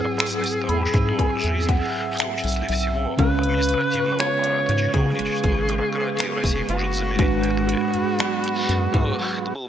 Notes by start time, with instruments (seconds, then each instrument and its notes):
Already playing: tine electric piano G#2 F#3 C4 E4 B4, analog synth pad C4 F#5 E6, alto saxophone G#4
0.19 finger snap, closed hi-hat
0.44 closed hi-hat
0.69 analog synth bass E2, analog synth pad E5, tine electric piano B5, closed hi-hat
0.94 analog synth bass G#2, kick, closed hi-hat
1.19 analog synth bass E2, tine electric piano G#5, kick, closed hi-hat
1.44 analog synth bass E2, closed hi-hat
1.69 tine electric piano F#5, kick, closed hi-hat
2.19 tine electric piano E5, finger snap, closed hi-hat
2.44 analog synth bass B1, closed hi-hat
2.69 analog synth bass B1, tine electric piano E5, closed hi-hat
3.17 analog synth bass C#2, tine electric piano C#3 C#4 F5, clean electric guitar C#3, analog synth pad B4 F5 C#6, alto saxophone B4, kick, closed hi-hat
3.22 tine electric piano A4
3.28 tine electric piano B4
3.43 closed hi-hat
3.69 closed hi-hat
3.94 analog synth bass G#2, closed hi-hat
4.19 clean electric guitar G#3 B3 F4, alto saxophone C#5, finger snap, closed hi-hat
4.44 closed hi-hat
4.69 analog synth bass G#2, closed hi-hat
4.94 analog synth bass C#3, alto saxophone G#4, kick, closed hi-hat
5.19 analog synth bass G#1, clean electric guitar G#3, closed hi-hat
5.44 analog synth bass G#1, kick, closed hi-hat
5.69 clean electric guitar G#3, closed hi-hat
6.19 clean electric guitar G#3 B3, finger snap, closed hi-hat
6.44 analog synth bass F1, kick, closed hi-hat
6.69 analog synth bass F#1, clean electric guitar B3, alto saxophone F#4, closed hi-hat
7.17 analog synth bass G#1, clean electric guitar G#2, tine electric piano G#3 D4 F#4, analog synth pad G#4 F#5 B5, kick, closed hi-hat
7.22 tine electric piano B4
7.43 closed hi-hat
7.69 closed hi-hat
7.94 analog synth bass F#2, closed hi-hat
8.19 clean electric guitar F#3 B3 D4, finger snap, closed hi-hat
8.44 closed hi-hat
8.69 analog synth bass F#2, closed hi-hat
8.94 analog synth bass G#2, kick, closed hi-hat
9.19 clean electric guitar F#3